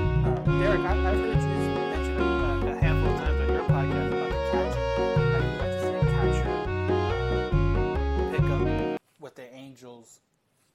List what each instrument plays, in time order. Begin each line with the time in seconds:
Already playing: violin D#4, alto saxophone F#4
0.03 upright bass B1, darbuka dum
0.16 darbuka dum
0.24 nylon-string guitar F#3 B3 D#4 F#4, darbuka tek
0.37 darbuka tek
0.45 upright bass F#1, violin C#4, alto saxophone F4, darbuka dum
0.59 darbuka tek
0.67 nylon-string guitar F#3 A#3 C#4 F#4
0.71 darbuka tek
0.82 darbuka tek
0.89 upright bass C#2, violin C#4, alto saxophone F#4, darbuka tek
1.03 darbuka tek
1.11 nylon-string guitar F#3 A#3 C#4 F#4, darbuka tek
1.25 darbuka tek
1.33 upright bass F#1, violin C#4, alto saxophone G#4, darbuka dum
1.45 darbuka tek
1.55 nylon-string guitar F#3 A#3 C#4 F#4, darbuka tek
1.67 darbuka tek
1.74 nylon-string guitar F#3 A#3 C#4 F#4, darbuka tek
1.86 darbuka tek
1.94 upright bass C#2, violin C#4, alto saxophone F#4, darbuka tek
2.18 nylon-string guitar F#3 A#3 C#4 F#4, violin C#4, alto saxophone F4, darbuka tek
2.29 darbuka tek
2.38 upright bass F#1, darbuka tek
2.61 nylon-string guitar F#3 A#3 C#4 F#4, darbuka tek
2.82 upright bass F#1, violin C#4, alto saxophone F#4, darbuka dum
2.94 darbuka tek
3.03 nylon-string guitar F#3 A#3 C#4 F#4, violin F4, alto saxophone G#4, darbuka tek
3.16 violin G#4, alto saxophone B4, darbuka tek
3.24 upright bass C#2, violin F#4, alto saxophone A#4, darbuka tek
3.39 darbuka tek
3.46 nylon-string guitar F#3 A#3 C#4 F#4, darbuka tek
3.59 violin F4, alto saxophone G#4, darbuka tek
3.68 upright bass F#1, violin C#4, alto saxophone F#4, darbuka dum
3.89 nylon-string guitar F#3 A#3 C#4 F#4, violin F#4, alto saxophone A#4, darbuka tek
4.02 darbuka tek
4.09 nylon-string guitar F#3 A#3 C#4 F#4, alto saxophone A#4, darbuka tek
4.13 violin F#4
4.22 darbuka tek
4.30 upright bass C#2, violin A#4, alto saxophone C#5, darbuka tek
4.52 nylon-string guitar F#3 A#3 C#4 F#4, darbuka tek
4.63 violin B4, alto saxophone D#5, darbuka tek
4.73 upright bass A#1, violin A#4, alto saxophone C#5, darbuka tek
4.96 nylon-string guitar F#3 A#3 C#4 F#4, darbuka tek
5.16 upright bass B1, violin F#4, alto saxophone A#4, darbuka dum
5.28 darbuka tek
5.38 nylon-string guitar F#3 B3 D#4 F#4, violin G#4, alto saxophone B4, darbuka tek
5.60 upright bass F#2, violin F#4, alto saxophone C#5, darbuka tek
5.71 darbuka tek
5.81 nylon-string guitar F#3 B3 D#4 F#4, darbuka tek
5.92 alto saxophone C#5, darbuka tek
5.97 violin A#4
6.02 upright bass B1, alto saxophone A#4, darbuka dum
6.07 violin F#4
6.14 darbuka tek
6.22 nylon-string guitar F#3 B3 D#4 F#4, darbuka tek
6.35 darbuka tek
6.43 nylon-string guitar F#3 B3 D#4 F#4, alto saxophone G#4, darbuka tek
6.48 violin F4
6.56 darbuka tek
6.65 upright bass F#2, violin D#4, alto saxophone F#4, darbuka tek
6.88 nylon-string guitar F#3 B3 D#4 F#4, violin F4, alto saxophone G#4, darbuka tek
6.99 darbuka tek
7.08 upright bass B1, violin F#4, alto saxophone A#4, darbuka tek
7.30 nylon-string guitar F#3 B3 D#4 F#4, darbuka tek
7.50 upright bass F#1, violin C#4, alto saxophone F4, darbuka dum
7.64 darbuka tek
7.73 nylon-string guitar F#3 A#3 C#4 F#4, violin D#4, alto saxophone F#4, darbuka tek
7.85 darbuka tek
7.94 upright bass C#2, violin C#4, alto saxophone G#4, darbuka tek
8.07 darbuka tek
8.16 nylon-string guitar F#3 A#3 C#4 F#4, darbuka tek
8.32 violin D#4, alto saxophone F#4
8.38 upright bass F#1, violin C#4, alto saxophone F4, darbuka dum
8.50 darbuka tek
8.57 nylon-string guitar F#3 A#3 C#4 F#4, darbuka tek
8.64 violin A#3, alto saxophone D#4
8.70 darbuka tek
8.78 nylon-string guitar F#3 A#3 C#4 F#4, darbuka tek